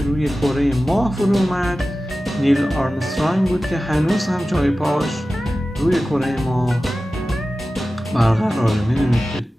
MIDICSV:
0, 0, Header, 1, 6, 480
1, 0, Start_track
1, 0, Tempo, 458015
1, 1880, Time_signature, 4, 2, 24, 8
1, 9845, End_track
2, 0, Start_track
2, 0, Title_t, "Electric slide guitar"
2, 0, Program_c, 0, 29
2, 1890, Note_on_c, 0, 74, 87
2, 2206, Note_off_c, 0, 74, 0
2, 2210, Note_on_c, 0, 75, 81
2, 2677, Note_off_c, 0, 75, 0
2, 2681, Note_on_c, 0, 74, 88
2, 3124, Note_off_c, 0, 74, 0
2, 3159, Note_on_c, 0, 75, 77
2, 3603, Note_off_c, 0, 75, 0
2, 3817, Note_on_c, 0, 74, 87
2, 4107, Note_off_c, 0, 74, 0
2, 4138, Note_on_c, 0, 71, 78
2, 4294, Note_off_c, 0, 71, 0
2, 4300, Note_on_c, 0, 75, 90
2, 4784, Note_on_c, 0, 71, 80
2, 4785, Note_off_c, 0, 75, 0
2, 5100, Note_off_c, 0, 71, 0
2, 5105, Note_on_c, 0, 69, 65
2, 5258, Note_off_c, 0, 69, 0
2, 5273, Note_on_c, 0, 71, 79
2, 5584, Note_off_c, 0, 71, 0
2, 5596, Note_on_c, 0, 71, 66
2, 6178, Note_off_c, 0, 71, 0
2, 6531, Note_on_c, 0, 67, 72
2, 7025, Note_off_c, 0, 67, 0
2, 7032, Note_on_c, 0, 71, 76
2, 7084, Note_off_c, 0, 71, 0
2, 7198, Note_on_c, 0, 73, 84
2, 7669, Note_off_c, 0, 73, 0
2, 7673, Note_on_c, 0, 75, 83
2, 8794, Note_off_c, 0, 75, 0
2, 8794, Note_on_c, 0, 73, 83
2, 9367, Note_off_c, 0, 73, 0
2, 9845, End_track
3, 0, Start_track
3, 0, Title_t, "Honky-tonk piano"
3, 0, Program_c, 1, 3
3, 1215, Note_on_c, 1, 59, 56
3, 1225, Note_on_c, 1, 62, 52
3, 1227, Note_on_c, 1, 66, 50
3, 1235, Note_on_c, 1, 68, 58
3, 1838, Note_off_c, 1, 59, 0
3, 1843, Note_off_c, 1, 62, 0
3, 1844, Note_off_c, 1, 66, 0
3, 1848, Note_off_c, 1, 68, 0
3, 3145, Note_on_c, 1, 61, 58
3, 3153, Note_on_c, 1, 63, 55
3, 3158, Note_on_c, 1, 66, 54
3, 3163, Note_on_c, 1, 69, 62
3, 3300, Note_off_c, 1, 61, 0
3, 3304, Note_off_c, 1, 63, 0
3, 3307, Note_off_c, 1, 66, 0
3, 3309, Note_off_c, 1, 69, 0
3, 5058, Note_on_c, 1, 61, 61
3, 5065, Note_on_c, 1, 63, 57
3, 5069, Note_on_c, 1, 66, 61
3, 5078, Note_on_c, 1, 69, 72
3, 5217, Note_off_c, 1, 61, 0
3, 5221, Note_off_c, 1, 63, 0
3, 5223, Note_off_c, 1, 66, 0
3, 5227, Note_off_c, 1, 69, 0
3, 7464, Note_on_c, 1, 57, 55
3, 7469, Note_on_c, 1, 61, 55
3, 7478, Note_on_c, 1, 63, 57
3, 7486, Note_on_c, 1, 66, 68
3, 7620, Note_off_c, 1, 57, 0
3, 7623, Note_off_c, 1, 61, 0
3, 7627, Note_off_c, 1, 63, 0
3, 7632, Note_off_c, 1, 66, 0
3, 8905, Note_on_c, 1, 57, 62
3, 8909, Note_on_c, 1, 61, 57
3, 8915, Note_on_c, 1, 63, 53
3, 8927, Note_on_c, 1, 66, 66
3, 9061, Note_off_c, 1, 57, 0
3, 9063, Note_off_c, 1, 61, 0
3, 9066, Note_off_c, 1, 63, 0
3, 9072, Note_off_c, 1, 66, 0
3, 9380, Note_on_c, 1, 40, 52
3, 9387, Note_on_c, 1, 56, 48
3, 9392, Note_on_c, 1, 59, 51
3, 9395, Note_on_c, 1, 62, 49
3, 9404, Note_on_c, 1, 66, 62
3, 9538, Note_off_c, 1, 40, 0
3, 9542, Note_off_c, 1, 56, 0
3, 9544, Note_off_c, 1, 59, 0
3, 9545, Note_off_c, 1, 62, 0
3, 9550, Note_off_c, 1, 66, 0
3, 9845, End_track
4, 0, Start_track
4, 0, Title_t, "Overdriven electric guitar"
4, 0, Program_c, 2, 29
4, 0, Note_on_c, 2, 40, 66
4, 0, Note_on_c, 2, 47, 67
4, 235, Note_off_c, 2, 40, 0
4, 238, Note_off_c, 2, 47, 0
4, 261, Note_on_c, 2, 40, 59
4, 266, Note_on_c, 2, 47, 75
4, 418, Note_off_c, 2, 40, 0
4, 420, Note_off_c, 2, 47, 0
4, 438, Note_on_c, 2, 40, 68
4, 444, Note_on_c, 2, 49, 82
4, 720, Note_off_c, 2, 40, 0
4, 723, Note_off_c, 2, 49, 0
4, 747, Note_on_c, 2, 40, 55
4, 751, Note_on_c, 2, 49, 75
4, 901, Note_off_c, 2, 40, 0
4, 903, Note_off_c, 2, 49, 0
4, 915, Note_on_c, 2, 40, 69
4, 921, Note_on_c, 2, 47, 78
4, 1199, Note_off_c, 2, 40, 0
4, 1201, Note_off_c, 2, 47, 0
4, 1231, Note_on_c, 2, 40, 52
4, 1233, Note_on_c, 2, 47, 60
4, 1383, Note_off_c, 2, 40, 0
4, 1384, Note_off_c, 2, 47, 0
4, 1401, Note_on_c, 2, 40, 62
4, 1408, Note_on_c, 2, 49, 78
4, 1682, Note_off_c, 2, 40, 0
4, 1685, Note_off_c, 2, 49, 0
4, 1713, Note_on_c, 2, 40, 62
4, 1720, Note_on_c, 2, 49, 71
4, 1864, Note_off_c, 2, 40, 0
4, 1867, Note_off_c, 2, 49, 0
4, 1875, Note_on_c, 2, 47, 57
4, 1881, Note_on_c, 2, 54, 68
4, 2159, Note_off_c, 2, 47, 0
4, 2162, Note_off_c, 2, 54, 0
4, 2187, Note_on_c, 2, 47, 60
4, 2193, Note_on_c, 2, 54, 70
4, 2341, Note_off_c, 2, 47, 0
4, 2344, Note_off_c, 2, 54, 0
4, 2370, Note_on_c, 2, 47, 68
4, 2377, Note_on_c, 2, 56, 81
4, 2646, Note_off_c, 2, 47, 0
4, 2650, Note_off_c, 2, 56, 0
4, 2674, Note_on_c, 2, 47, 60
4, 2683, Note_on_c, 2, 56, 67
4, 2824, Note_off_c, 2, 47, 0
4, 2829, Note_off_c, 2, 56, 0
4, 2845, Note_on_c, 2, 47, 72
4, 2854, Note_on_c, 2, 54, 84
4, 3124, Note_off_c, 2, 47, 0
4, 3128, Note_off_c, 2, 54, 0
4, 3159, Note_on_c, 2, 47, 64
4, 3163, Note_on_c, 2, 54, 59
4, 3307, Note_off_c, 2, 47, 0
4, 3309, Note_off_c, 2, 54, 0
4, 3319, Note_on_c, 2, 47, 72
4, 3328, Note_on_c, 2, 56, 70
4, 3601, Note_off_c, 2, 47, 0
4, 3605, Note_off_c, 2, 56, 0
4, 3635, Note_on_c, 2, 47, 62
4, 3641, Note_on_c, 2, 56, 68
4, 3785, Note_off_c, 2, 47, 0
4, 3789, Note_off_c, 2, 56, 0
4, 3807, Note_on_c, 2, 47, 62
4, 3810, Note_on_c, 2, 54, 66
4, 4085, Note_off_c, 2, 47, 0
4, 4086, Note_off_c, 2, 54, 0
4, 4120, Note_on_c, 2, 47, 68
4, 4123, Note_on_c, 2, 54, 80
4, 4268, Note_off_c, 2, 47, 0
4, 4269, Note_off_c, 2, 54, 0
4, 4281, Note_on_c, 2, 47, 73
4, 4286, Note_on_c, 2, 56, 79
4, 4562, Note_off_c, 2, 47, 0
4, 4565, Note_off_c, 2, 56, 0
4, 4601, Note_on_c, 2, 47, 61
4, 4608, Note_on_c, 2, 56, 69
4, 4749, Note_off_c, 2, 47, 0
4, 4752, Note_off_c, 2, 56, 0
4, 4769, Note_on_c, 2, 47, 68
4, 4774, Note_on_c, 2, 54, 84
4, 5046, Note_off_c, 2, 47, 0
4, 5049, Note_off_c, 2, 54, 0
4, 5084, Note_on_c, 2, 47, 59
4, 5088, Note_on_c, 2, 54, 70
4, 5230, Note_off_c, 2, 47, 0
4, 5232, Note_off_c, 2, 54, 0
4, 5241, Note_on_c, 2, 47, 72
4, 5251, Note_on_c, 2, 56, 71
4, 5523, Note_off_c, 2, 47, 0
4, 5527, Note_off_c, 2, 56, 0
4, 5555, Note_on_c, 2, 47, 68
4, 5561, Note_on_c, 2, 56, 64
4, 5706, Note_off_c, 2, 47, 0
4, 5709, Note_off_c, 2, 56, 0
4, 5723, Note_on_c, 2, 40, 71
4, 5730, Note_on_c, 2, 47, 70
4, 6003, Note_off_c, 2, 40, 0
4, 6007, Note_off_c, 2, 47, 0
4, 6028, Note_on_c, 2, 40, 64
4, 6034, Note_on_c, 2, 47, 68
4, 6182, Note_off_c, 2, 40, 0
4, 6185, Note_off_c, 2, 47, 0
4, 6197, Note_on_c, 2, 40, 72
4, 6199, Note_on_c, 2, 49, 78
4, 6480, Note_off_c, 2, 40, 0
4, 6482, Note_off_c, 2, 49, 0
4, 6510, Note_on_c, 2, 40, 68
4, 6517, Note_on_c, 2, 49, 72
4, 6664, Note_off_c, 2, 40, 0
4, 6667, Note_off_c, 2, 49, 0
4, 6675, Note_on_c, 2, 45, 68
4, 6680, Note_on_c, 2, 52, 76
4, 6960, Note_off_c, 2, 45, 0
4, 6962, Note_off_c, 2, 52, 0
4, 7004, Note_on_c, 2, 45, 58
4, 7009, Note_on_c, 2, 52, 64
4, 7151, Note_off_c, 2, 45, 0
4, 7153, Note_off_c, 2, 52, 0
4, 7171, Note_on_c, 2, 45, 68
4, 7179, Note_on_c, 2, 54, 77
4, 7447, Note_off_c, 2, 45, 0
4, 7451, Note_off_c, 2, 54, 0
4, 7477, Note_on_c, 2, 45, 64
4, 7483, Note_on_c, 2, 54, 73
4, 7627, Note_off_c, 2, 45, 0
4, 7630, Note_off_c, 2, 54, 0
4, 7638, Note_on_c, 2, 47, 62
4, 7644, Note_on_c, 2, 54, 67
4, 7921, Note_off_c, 2, 47, 0
4, 7924, Note_off_c, 2, 54, 0
4, 7954, Note_on_c, 2, 47, 66
4, 7962, Note_on_c, 2, 54, 73
4, 8106, Note_off_c, 2, 47, 0
4, 8110, Note_off_c, 2, 54, 0
4, 8126, Note_on_c, 2, 47, 71
4, 8127, Note_on_c, 2, 56, 83
4, 8405, Note_off_c, 2, 47, 0
4, 8406, Note_off_c, 2, 56, 0
4, 8442, Note_on_c, 2, 47, 61
4, 8448, Note_on_c, 2, 56, 77
4, 8590, Note_off_c, 2, 47, 0
4, 8592, Note_off_c, 2, 56, 0
4, 8602, Note_on_c, 2, 47, 67
4, 8609, Note_on_c, 2, 54, 79
4, 8883, Note_off_c, 2, 47, 0
4, 8886, Note_off_c, 2, 54, 0
4, 8912, Note_on_c, 2, 47, 58
4, 8919, Note_on_c, 2, 54, 63
4, 9064, Note_off_c, 2, 47, 0
4, 9068, Note_off_c, 2, 54, 0
4, 9079, Note_on_c, 2, 47, 72
4, 9082, Note_on_c, 2, 56, 78
4, 9361, Note_off_c, 2, 47, 0
4, 9362, Note_off_c, 2, 56, 0
4, 9390, Note_on_c, 2, 47, 66
4, 9392, Note_on_c, 2, 56, 65
4, 9543, Note_off_c, 2, 47, 0
4, 9544, Note_off_c, 2, 56, 0
4, 9566, Note_on_c, 2, 40, 69
4, 9569, Note_on_c, 2, 47, 80
4, 9844, Note_off_c, 2, 40, 0
4, 9845, Note_off_c, 2, 47, 0
4, 9845, End_track
5, 0, Start_track
5, 0, Title_t, "Upright bass"
5, 0, Program_c, 3, 32
5, 0, Note_on_c, 3, 28, 78
5, 197, Note_off_c, 3, 28, 0
5, 274, Note_on_c, 3, 32, 70
5, 400, Note_off_c, 3, 32, 0
5, 439, Note_on_c, 3, 35, 74
5, 801, Note_off_c, 3, 35, 0
5, 920, Note_on_c, 3, 35, 83
5, 1282, Note_off_c, 3, 35, 0
5, 1400, Note_on_c, 3, 34, 75
5, 1762, Note_off_c, 3, 34, 0
5, 1883, Note_on_c, 3, 35, 81
5, 2117, Note_off_c, 3, 35, 0
5, 2195, Note_on_c, 3, 39, 74
5, 2321, Note_off_c, 3, 39, 0
5, 2368, Note_on_c, 3, 42, 76
5, 2727, Note_off_c, 3, 42, 0
5, 2835, Note_on_c, 3, 42, 80
5, 3199, Note_off_c, 3, 42, 0
5, 3328, Note_on_c, 3, 45, 75
5, 3687, Note_off_c, 3, 45, 0
5, 3800, Note_on_c, 3, 35, 86
5, 4036, Note_off_c, 3, 35, 0
5, 4123, Note_on_c, 3, 39, 83
5, 4246, Note_off_c, 3, 39, 0
5, 4292, Note_on_c, 3, 42, 73
5, 4650, Note_off_c, 3, 42, 0
5, 4759, Note_on_c, 3, 42, 79
5, 5122, Note_off_c, 3, 42, 0
5, 5241, Note_on_c, 3, 42, 71
5, 5603, Note_off_c, 3, 42, 0
5, 5725, Note_on_c, 3, 28, 89
5, 5959, Note_off_c, 3, 28, 0
5, 6031, Note_on_c, 3, 32, 84
5, 6159, Note_off_c, 3, 32, 0
5, 6199, Note_on_c, 3, 32, 79
5, 6562, Note_off_c, 3, 32, 0
5, 6684, Note_on_c, 3, 33, 83
5, 7045, Note_off_c, 3, 33, 0
5, 7163, Note_on_c, 3, 43, 71
5, 7525, Note_off_c, 3, 43, 0
5, 7646, Note_on_c, 3, 35, 75
5, 7880, Note_off_c, 3, 35, 0
5, 7958, Note_on_c, 3, 39, 72
5, 8084, Note_off_c, 3, 39, 0
5, 8123, Note_on_c, 3, 42, 76
5, 8485, Note_off_c, 3, 42, 0
5, 8606, Note_on_c, 3, 42, 82
5, 8966, Note_off_c, 3, 42, 0
5, 9075, Note_on_c, 3, 39, 76
5, 9439, Note_off_c, 3, 39, 0
5, 9567, Note_on_c, 3, 28, 90
5, 9800, Note_off_c, 3, 28, 0
5, 9845, End_track
6, 0, Start_track
6, 0, Title_t, "Drums"
6, 272, Note_on_c, 9, 42, 58
6, 282, Note_on_c, 9, 38, 30
6, 377, Note_off_c, 9, 42, 0
6, 387, Note_off_c, 9, 38, 0
6, 439, Note_on_c, 9, 42, 70
6, 449, Note_on_c, 9, 38, 88
6, 544, Note_off_c, 9, 42, 0
6, 554, Note_off_c, 9, 38, 0
6, 752, Note_on_c, 9, 42, 58
6, 857, Note_off_c, 9, 42, 0
6, 915, Note_on_c, 9, 42, 69
6, 918, Note_on_c, 9, 36, 88
6, 1020, Note_off_c, 9, 42, 0
6, 1023, Note_off_c, 9, 36, 0
6, 1231, Note_on_c, 9, 42, 52
6, 1336, Note_off_c, 9, 42, 0
6, 1398, Note_on_c, 9, 42, 78
6, 1408, Note_on_c, 9, 38, 94
6, 1503, Note_off_c, 9, 42, 0
6, 1513, Note_off_c, 9, 38, 0
6, 1709, Note_on_c, 9, 42, 54
6, 1710, Note_on_c, 9, 36, 66
6, 1814, Note_off_c, 9, 36, 0
6, 1814, Note_off_c, 9, 42, 0
6, 1878, Note_on_c, 9, 36, 93
6, 1882, Note_on_c, 9, 42, 68
6, 1983, Note_off_c, 9, 36, 0
6, 1986, Note_off_c, 9, 42, 0
6, 2194, Note_on_c, 9, 42, 59
6, 2299, Note_off_c, 9, 42, 0
6, 2359, Note_on_c, 9, 42, 64
6, 2370, Note_on_c, 9, 38, 90
6, 2464, Note_off_c, 9, 42, 0
6, 2475, Note_off_c, 9, 38, 0
6, 2671, Note_on_c, 9, 42, 51
6, 2776, Note_off_c, 9, 42, 0
6, 2832, Note_on_c, 9, 42, 62
6, 2836, Note_on_c, 9, 36, 93
6, 2937, Note_off_c, 9, 42, 0
6, 2940, Note_off_c, 9, 36, 0
6, 3147, Note_on_c, 9, 42, 45
6, 3252, Note_off_c, 9, 42, 0
6, 3314, Note_on_c, 9, 42, 71
6, 3324, Note_on_c, 9, 38, 98
6, 3419, Note_off_c, 9, 42, 0
6, 3429, Note_off_c, 9, 38, 0
6, 3623, Note_on_c, 9, 42, 54
6, 3628, Note_on_c, 9, 36, 69
6, 3728, Note_off_c, 9, 42, 0
6, 3732, Note_off_c, 9, 36, 0
6, 3792, Note_on_c, 9, 42, 76
6, 3797, Note_on_c, 9, 36, 91
6, 3897, Note_off_c, 9, 42, 0
6, 3902, Note_off_c, 9, 36, 0
6, 4114, Note_on_c, 9, 42, 53
6, 4219, Note_off_c, 9, 42, 0
6, 4280, Note_on_c, 9, 42, 74
6, 4290, Note_on_c, 9, 38, 94
6, 4384, Note_off_c, 9, 42, 0
6, 4395, Note_off_c, 9, 38, 0
6, 4595, Note_on_c, 9, 42, 52
6, 4700, Note_off_c, 9, 42, 0
6, 4759, Note_on_c, 9, 36, 95
6, 4760, Note_on_c, 9, 42, 67
6, 4864, Note_off_c, 9, 36, 0
6, 4865, Note_off_c, 9, 42, 0
6, 5075, Note_on_c, 9, 42, 57
6, 5180, Note_off_c, 9, 42, 0
6, 5242, Note_on_c, 9, 42, 77
6, 5252, Note_on_c, 9, 38, 97
6, 5347, Note_off_c, 9, 42, 0
6, 5357, Note_off_c, 9, 38, 0
6, 5552, Note_on_c, 9, 36, 72
6, 5555, Note_on_c, 9, 42, 54
6, 5657, Note_off_c, 9, 36, 0
6, 5660, Note_off_c, 9, 42, 0
6, 5719, Note_on_c, 9, 42, 63
6, 5721, Note_on_c, 9, 36, 92
6, 5824, Note_off_c, 9, 42, 0
6, 5826, Note_off_c, 9, 36, 0
6, 6031, Note_on_c, 9, 42, 59
6, 6136, Note_off_c, 9, 42, 0
6, 6200, Note_on_c, 9, 42, 68
6, 6211, Note_on_c, 9, 38, 97
6, 6305, Note_off_c, 9, 42, 0
6, 6315, Note_off_c, 9, 38, 0
6, 6513, Note_on_c, 9, 42, 54
6, 6617, Note_off_c, 9, 42, 0
6, 6680, Note_on_c, 9, 42, 69
6, 6681, Note_on_c, 9, 36, 97
6, 6785, Note_off_c, 9, 42, 0
6, 6786, Note_off_c, 9, 36, 0
6, 6988, Note_on_c, 9, 42, 48
6, 7093, Note_off_c, 9, 42, 0
6, 7158, Note_on_c, 9, 42, 71
6, 7168, Note_on_c, 9, 38, 100
6, 7262, Note_off_c, 9, 42, 0
6, 7273, Note_off_c, 9, 38, 0
6, 7473, Note_on_c, 9, 36, 70
6, 7473, Note_on_c, 9, 42, 47
6, 7578, Note_off_c, 9, 36, 0
6, 7578, Note_off_c, 9, 42, 0
6, 7637, Note_on_c, 9, 42, 69
6, 7641, Note_on_c, 9, 36, 93
6, 7742, Note_off_c, 9, 42, 0
6, 7746, Note_off_c, 9, 36, 0
6, 7952, Note_on_c, 9, 42, 57
6, 8057, Note_off_c, 9, 42, 0
6, 8123, Note_on_c, 9, 42, 64
6, 8134, Note_on_c, 9, 38, 89
6, 8228, Note_off_c, 9, 42, 0
6, 8238, Note_off_c, 9, 38, 0
6, 8434, Note_on_c, 9, 42, 57
6, 8539, Note_off_c, 9, 42, 0
6, 8603, Note_on_c, 9, 36, 91
6, 8603, Note_on_c, 9, 42, 75
6, 8708, Note_off_c, 9, 36, 0
6, 8708, Note_off_c, 9, 42, 0
6, 8915, Note_on_c, 9, 42, 50
6, 9019, Note_off_c, 9, 42, 0
6, 9087, Note_on_c, 9, 42, 74
6, 9098, Note_on_c, 9, 38, 89
6, 9192, Note_off_c, 9, 42, 0
6, 9203, Note_off_c, 9, 38, 0
6, 9395, Note_on_c, 9, 36, 70
6, 9400, Note_on_c, 9, 42, 55
6, 9500, Note_off_c, 9, 36, 0
6, 9505, Note_off_c, 9, 42, 0
6, 9564, Note_on_c, 9, 36, 98
6, 9567, Note_on_c, 9, 49, 88
6, 9669, Note_off_c, 9, 36, 0
6, 9672, Note_off_c, 9, 49, 0
6, 9845, End_track
0, 0, End_of_file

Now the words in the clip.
روی کره ماه فرو اومد نیل آرمسترانگ بود که هنوز هم جای پاش روی کره ماه برقراره. می‌دونید که